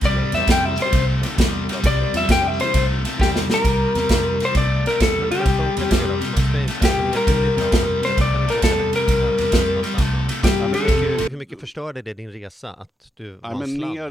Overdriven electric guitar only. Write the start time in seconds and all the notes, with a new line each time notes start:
0.02 C3 G3
0.33 C3 G3
0.47 C3 G3
0.78 C3 G3
0.92 C3 A3
1.23 C3 A3
1.38 C3 G3
1.69 C3 G3
1.85 C3 G3
2.14 C3 G3
2.29 C3 G3
2.59 C3 G3
2.74 C3 A3
3.04 C3 A3
3.19 C3 G3
3.50 C3 G3
3.65 C3 G3
3.96 C3 G3
4.11 C3 G3
4.42 C3 G3
4.55 C3 A3
4.86 C3 A3
5.01 C3 G3
5.31 C3 G3
5.47 C3 G3
5.77 C3 G3
5.90 C3 G3
6.21 C3 G3
6.36 C3 A3
6.68 C3 A3
6.81 C3 G3
7.12 C3 G3
7.26 C3 G3
7.57 C3 G3
7.72 C3 G3
8.02 C3 G3
8.16 C3 A3
8.47 C3 A3
8.62 C3 G3
8.93 C3 G3
9.07 C3 G3
9.37 C3 G3
9.51 C3 G3
9.83 C3 G3
9.98 C3 A3
10.28 C3 A3
10.43 C3 G3
10.74 C3 G3
10.88 F2 C3
11.18 F2 C3